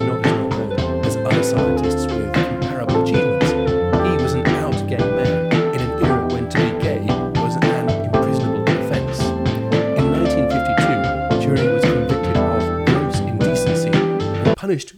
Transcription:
Already playing: fingered electric bass A1, tonewheel organ G3 C4 A4, alto saxophone A4
0.24 reed electric piano C4 E4 G4 A4, finger snap, snare, closed hi-hat
0.51 fingered electric bass C2, kick, closed hi-hat
0.70 alto saxophone B4
0.76 fingered electric bass E2, reed electric piano C4 E4 G4 C5, alto saxophone C5, kick, closed hi-hat
1.03 fingered electric bass A2, kick, closed hi-hat
1.31 reed electric piano C4 E4 G4 B4, alto saxophone B4, finger snap, snare, closed hi-hat
1.56 fingered electric bass D2, tonewheel organ D3 F4, reed electric piano C4 D4 E4 A4, alto saxophone B4, kick, closed hi-hat
1.64 reed electric piano F4
1.76 alto saxophone G#4
1.83 alto saxophone A4, closed hi-hat
2.09 alto saxophone F4, closed hi-hat
2.34 reed electric piano C4 D4 F4 C5, finger snap, snare, closed hi-hat
2.62 fingered electric bass B1, kick, closed hi-hat
2.87 fingered electric bass A1, reed electric piano C4 D4 F4 G4, kick, closed hi-hat
2.95 reed electric piano A4
3.14 fingered electric bass D3, alto saxophone B4, kick, closed hi-hat
3.40 fingered electric bass D2, reed electric piano C4 D4 F4 G#4, finger snap, snare, closed hi-hat
3.48 reed electric piano A4
3.66 alto saxophone A4, kick, closed hi-hat
3.81 fingered electric bass F2
3.92 fingered electric bass E2, tonewheel organ E3 D4 G4, reed electric piano B3 D4 E4 F4, kick, closed hi-hat
4.00 reed electric piano G4
4.19 closed hi-hat
4.45 reed electric piano B3 D4 E4 G4, finger snap, snare, closed hi-hat
4.72 fingered electric bass G2, kick, closed hi-hat
4.98 fingered electric bass B1, reed electric piano B3 D4 E4 G4, alto saxophone B4, kick, closed hi-hat
5.24 fingered electric bass E3, kick, snare, closed hi-hat
5.51 reed electric piano B3 D4 E4 A4, alto saxophone A4, finger snap, snare, closed hi-hat
5.78 fingered electric bass D2, closed hi-hat
6.02 fingered electric bass E2, reed electric piano B3 D4 E4 F#4, alto saxophone G4, kick, closed hi-hat
6.10 reed electric piano G4
6.23 alto saxophone D#4
6.30 alto saxophone E4, closed hi-hat
6.55 reed electric piano B3 D4 E4 A4, finger snap, snare, closed hi-hat
6.82 fingered electric bass G2, kick, closed hi-hat
7.09 fingered electric bass B1, reed electric piano B3 D4 E4 G4, kick, closed hi-hat
7.35 fingered electric bass E3, reed electric piano A5, kick, closed hi-hat
7.62 reed electric piano B3 D4 E4 A4 G5, finger snap, snare, closed hi-hat
7.88 fingered electric bass G1, reed electric piano E5, kick, closed hi-hat
8.13 fingered electric bass A1, tonewheel organ G3 C4 A4, reed electric piano A3 C4 E4 G4, alto saxophone C5, kick, closed hi-hat
8.40 alto saxophone A4, closed hi-hat
8.67 reed electric piano A3 C4 E4 G4, alto saxophone B4, finger snap, snare, closed hi-hat
8.93 fingered electric bass C2, alto saxophone C5, kick, closed hi-hat
9.07 snare
9.18 fingered electric bass E2, reed electric piano A3 B3 E4 G4, kick, closed hi-hat
9.25 reed electric piano C4
9.46 fingered electric bass A2, kick, snare, closed hi-hat
9.71 reed electric piano A3 C4 E4 A4, alto saxophone D5, finger snap, snare, closed hi-hat
9.97 fingered electric bass D2, tonewheel organ D3 F4, reed electric piano A3 C4 D4 F4, alto saxophone E5, kick, closed hi-hat
10.13 snare
10.25 alto saxophone D5, closed hi-hat
10.50 alto saxophone F5, closed hi-hat
10.77 reed electric piano A3 C4 D4 F4, finger snap, snare, closed hi-hat
10.85 reed electric piano G4
11.04 fingered electric bass D2, kick, closed hi-hat
11.30 fingered electric bass A1, reed electric piano A3 C4 D4 F4, kick, closed hi-hat
11.56 fingered electric bass D3, alto saxophone B4, kick, snare, closed hi-hat
11.83 fingered electric bass D2, reed electric piano A3 C4 D4 F4, finger snap, snare, closed hi-hat
12.09 alto saxophone A4, kick, closed hi-hat
12.23 fingered electric bass F2, snare
12.35 fingered electric bass E2, tonewheel organ E3 D4 G4, reed electric piano G3 B3 D4 E4, kick, closed hi-hat
12.60 closed hi-hat
12.87 reed electric piano G3 B3 D4 F#4, finger snap, snare, closed hi-hat
12.95 reed electric piano G4
13.14 fingered electric bass G2, kick, closed hi-hat
13.39 fingered electric bass B1, reed electric piano G3 B3 D4 D#4, alto saxophone B4, kick, closed hi-hat
13.47 reed electric piano E4
13.66 fingered electric bass E3, kick, snare, closed hi-hat
13.93 reed electric piano G3 B3 D4 G4, alto saxophone G4, finger snap, snare, closed hi-hat
14.19 fingered electric bass G1, alto saxophone A4, closed hi-hat
14.33 snare
14.45 fingered electric bass A1, reed electric piano G3 A3 E4, tonewheel organ G3 C4 A4, alto saxophone B4, kick, snare, crash

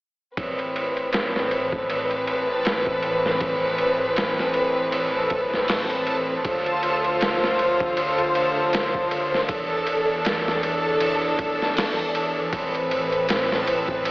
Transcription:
0.37 string section A2 E3 C4 B4, synth texture A4, kick, ride
0.59 ride
0.76 ride
0.97 ride
1.13 snare, ride
1.36 snare
1.51 ride
1.72 kick
1.90 ride
2.11 ride
2.27 ride
2.65 snare, ride
2.86 kick
3.02 ride
3.26 snare
3.40 kick, ride
3.78 ride
4.16 snare, ride
4.39 snare
4.54 ride
4.92 ride
5.30 kick, ride
5.54 snare
5.68 snare, open hi-hat
5.90 ride
6.07 ride
6.45 string section D2 D3 F4 C5, kick, ride
6.66 ride
6.83 ride
7.04 ride
7.21 snare, ride
7.44 snare
7.59 ride
7.80 kick
7.97 ride
8.18 ride
8.35 ride
8.73 snare, ride
8.94 kick
9.11 ride
9.34 snare
9.49 string section E2 E3 D4 A4, kick, ride
9.87 ride
10.25 snare, ride
10.48 snare
10.63 ride
11.00 ride
11.39 kick, ride
11.62 snare
11.77 snare, open hi-hat
11.99 ride
12.15 ride
12.53 string section A2 C4 B4, kick, ride
12.75 ride
12.91 ride
13.12 ride
13.29 snare, ride
13.52 snare
13.67 ride
13.88 kick
14.05 ride

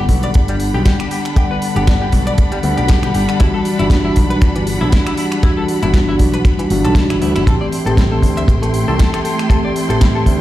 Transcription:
Already playing: tine electric piano D3 G3 B3 F#5, string section G3 D4 F#5 B5
0.09 picked electric bass B1, kick, open hi-hat
0.23 clean electric guitar D5, closed hi-hat
0.34 picked electric bass G1, kick, closed hi-hat
0.48 clean electric guitar G3, closed hi-hat
0.60 open hi-hat
0.74 picked electric bass B1, clean electric guitar G4
0.86 clean electric guitar G4, kick, snare, closed hi-hat
1.00 clean electric guitar G4, finger snap, closed hi-hat
1.11 clean electric guitar G4, open hi-hat
1.25 finger snap, closed hi-hat
1.36 tine electric piano D3 G3 B3 F#5, clean electric guitar G4, kick, closed hi-hat
1.51 clean electric guitar B4
1.62 open hi-hat
1.75 picked electric bass G1, tine electric piano D3 G3 B3 F#5, clean electric guitar G4, closed hi-hat
1.87 clean electric guitar D4, finger snap, kick, snare, closed hi-hat
2.02 clean electric guitar G4
2.12 picked electric bass B1, kick, open hi-hat
2.27 clean electric guitar D5, closed hi-hat
2.38 kick, closed hi-hat
2.52 clean electric guitar G3, muted picked electric bass stroke, closed hi-hat
2.62 picked electric bass D2, tine electric piano D3 G3 B3 F#5, open hi-hat
2.77 picked electric bass B1, clean electric guitar G4, closed hi-hat
2.88 clean electric guitar G4, kick, snare, closed hi-hat
3.03 clean electric guitar G4, finger snap, closed hi-hat
3.14 picked electric bass G1, clean electric guitar G4, open hi-hat
3.29 finger snap, closed hi-hat
3.39 picked electric bass G1, tine electric piano E3 G3 D4 F#4, clean electric guitar E4, kick, closed hi-hat
3.54 clean electric guitar A4
3.65 open hi-hat
3.78 picked electric bass G1, tine electric piano E3 G3 D4 F#4, clean electric guitar E4, closed hi-hat
3.90 clean electric guitar B3, kick, snare, closed hi-hat
4.05 clean electric guitar E4
4.16 picked electric bass B1, kick, open hi-hat
4.30 clean electric guitar B4, closed hi-hat
4.42 picked electric bass G1, kick, closed hi-hat
4.56 clean electric guitar E3, closed hi-hat
4.67 open hi-hat
4.81 picked electric bass B1, clean electric guitar E4
4.92 clean electric guitar E4, kick, snare, closed hi-hat
5.07 clean electric guitar E4, finger snap, closed hi-hat
5.17 clean electric guitar E4, open hi-hat
5.32 finger snap, closed hi-hat
5.43 tine electric piano E3 G3 D4 F#4, clean electric guitar E4, kick, closed hi-hat
5.57 clean electric guitar A4
5.68 open hi-hat
5.83 picked electric bass G1, tine electric piano E3 G3 D4 F#4, clean electric guitar E4, closed hi-hat
5.94 clean electric guitar B3, finger snap, kick, snare, closed hi-hat
6.09 clean electric guitar E4
6.19 picked electric bass B1, kick, open hi-hat
6.34 clean electric guitar B4, closed hi-hat
6.45 kick, closed hi-hat
6.59 clean electric guitar E3, muted picked electric bass stroke, closed hi-hat
6.70 picked electric bass G1, tine electric piano E3 G3 D4 F#4, open hi-hat
6.85 picked electric bass B1, clean electric guitar A4, closed hi-hat
6.95 clean electric guitar E4, kick, snare, closed hi-hat
7.10 picked electric bass G1, clean electric guitar E4, finger snap, closed hi-hat
7.21 picked electric bass D2, tine electric piano E3 G3 D4 F#4, clean electric guitar E4, open hi-hat
7.36 picked electric bass G1, clean electric guitar E4, finger snap, closed hi-hat
7.46 picked electric bass A1, string section A3 E4 G5 C6, tine electric piano A3, clean electric guitar A4, kick, closed hi-hat
7.61 clean electric guitar D5
7.72 open hi-hat
7.85 picked electric bass A1, tine electric piano E3 A3 C4 G4, clean electric guitar A4, closed hi-hat
7.97 clean electric guitar E4, kick, snare, closed hi-hat
8.12 clean electric guitar A4
8.22 picked electric bass D2, kick, open hi-hat
8.37 clean electric guitar E5, closed hi-hat
8.48 picked electric bass A1, kick, closed hi-hat
8.62 clean electric guitar A3, closed hi-hat
8.74 open hi-hat
8.88 picked electric bass C2, clean electric guitar A4
8.99 clean electric guitar A4, kick, snare, closed hi-hat
9.14 clean electric guitar A4, finger snap, closed hi-hat
9.25 clean electric guitar A4, open hi-hat
9.39 finger snap, closed hi-hat
9.49 tine electric piano E3 A3 C4 G4, clean electric guitar A4, kick, closed hi-hat
9.64 clean electric guitar D5
9.76 open hi-hat
9.88 picked electric bass A1, tine electric piano E3 A3 C4 G4, clean electric guitar A4, closed hi-hat
10.01 clean electric guitar E4, finger snap, kick, snare, closed hi-hat
10.15 clean electric guitar A4
10.26 picked electric bass D2, kick, open hi-hat

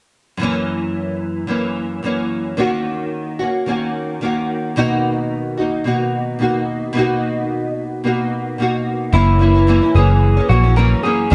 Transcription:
0.37 nylon-string guitar F#2 E3
0.41 nylon-string guitar A#3 C#4
1.47 nylon-string guitar F#2 E3 A#3 C#4
2.03 nylon-string guitar F#2 E3 A#3 C#4
2.57 nylon-string guitar D#3 A#3 C#4 F#4
3.39 nylon-string guitar A#3 C#4 F#4
3.66 nylon-string guitar D#3 A#3 C#4 F#4
4.21 nylon-string guitar D#3 A#3 C#4 F#4
4.76 nylon-string guitar B2 A#3 D#4 F#4
5.57 nylon-string guitar A#3 D#4 F#4
5.84 nylon-string guitar B2 A#3 D#4 F#4
6.39 nylon-string guitar B2 A#3 D#4 F#4
6.93 nylon-string guitar B2 A#3
6.97 nylon-string guitar D#4 F#4
8.04 nylon-string guitar B2 A#3 D#4 F#4
8.58 nylon-string guitar B2 A#3 D#4 F#4
9.13 picked electric bass F#1, nylon-string guitar F#2 E3 A#3 C#4, clean electric guitar E4
9.39 nylon-string guitar F#2 E3 A#3 C#4, clean electric guitar E4
9.54 nylon-string guitar E3 A#3 C#4
9.67 nylon-string guitar F#2 E3 A#3 C#4
9.82 nylon-string guitar E3 A#3 C#4
9.95 picked electric bass F#1, nylon-string guitar F#2 E3 A#3 C#4, clean electric guitar G#4
10.37 nylon-string guitar E3 A#3 C#4
10.49 picked electric bass A#1, nylon-string guitar F#2 E3 A#3 C#4, clean electric guitar F#4
10.63 nylon-string guitar E3 A#3 C#4
10.76 nylon-string guitar F#2 E3 A#3 C#4, clean electric guitar A#4
11.03 nylon-string guitar F#2 E3 A#3 C#4, clean electric guitar G#4
11.30 nylon-string guitar D#3 A#3

